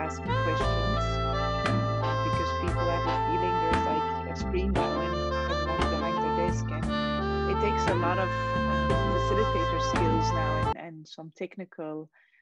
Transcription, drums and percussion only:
0.26 cajon slap
0.61 cajon bass
0.95 cajon slap
1.30 cajon slap
1.66 cajon slap
1.99 cajon slap
2.33 cajon bass
2.68 cajon bass
3.03 cajon slap
3.38 cajon slap
3.40 cajon slap
3.73 cajon slap
4.07 cajon slap
4.42 cajon slap
4.76 cajon bass
5.11 cajon slap
5.45 cajon slap
5.82 cajon slap
6.14 cajon slap
6.48 cajon bass
6.83 cajon bass
7.17 cajon slap
7.52 cajon slap
7.88 cajon slap
8.20 cajon slap
8.56 cajon slap
8.90 cajon bass
9.25 cajon slap
9.59 cajon slap
9.96 cajon slap
10.28 cajon slap
10.63 cajon bass

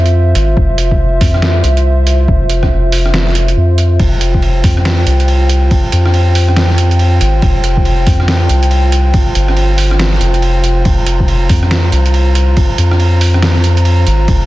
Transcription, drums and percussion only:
0.06 closed hi-hat
0.35 closed hi-hat
0.57 kick
0.78 closed hi-hat
0.91 kick
1.21 kick, open hi-hat
1.34 cross-stick
1.42 snare
1.64 closed hi-hat
1.77 closed hi-hat
2.07 closed hi-hat
2.28 kick
2.50 closed hi-hat
2.63 kick, cross-stick
2.92 open hi-hat
3.06 cross-stick
3.14 snare
3.27 snare
3.35 closed hi-hat
3.48 closed hi-hat
3.78 closed hi-hat
4.00 kick, ride
4.21 closed hi-hat
4.34 kick
4.42 ride
4.64 kick, open hi-hat
4.77 cross-stick
4.85 snare, ride
5.07 closed hi-hat
5.20 closed hi-hat
5.28 ride
5.49 closed hi-hat
5.71 kick, ride
5.92 closed hi-hat
6.06 cross-stick
6.14 ride
6.35 open hi-hat
6.48 cross-stick
6.57 snare, ride
6.70 snare
6.78 closed hi-hat
6.91 closed hi-hat
6.99 ride
7.21 closed hi-hat
7.42 kick, ride
7.64 closed hi-hat
7.77 kick
7.85 ride
8.07 kick, open hi-hat
8.20 cross-stick
8.28 snare, ride
8.49 closed hi-hat
8.63 closed hi-hat
8.71 ride
8.92 closed hi-hat
9.14 kick, ride
9.35 closed hi-hat
9.48 cross-stick
9.57 ride
9.78 open hi-hat
9.91 cross-stick
9.99 snare, ride
10.13 snare
10.21 closed hi-hat
10.34 closed hi-hat
10.42 ride
10.64 closed hi-hat
10.85 kick, ride
11.07 closed hi-hat
11.20 kick
11.28 ride
11.49 kick, open hi-hat
11.63 cross-stick
11.71 snare, ride
11.92 closed hi-hat
12.06 closed hi-hat
12.14 ride
12.35 closed hi-hat
12.57 kick, ride
12.78 closed hi-hat
12.91 cross-stick
13.00 ride
13.21 open hi-hat
13.34 cross-stick
13.42 snare, ride
13.56 snare
13.64 closed hi-hat
13.77 closed hi-hat
13.85 ride
14.07 closed hi-hat
14.28 kick, ride

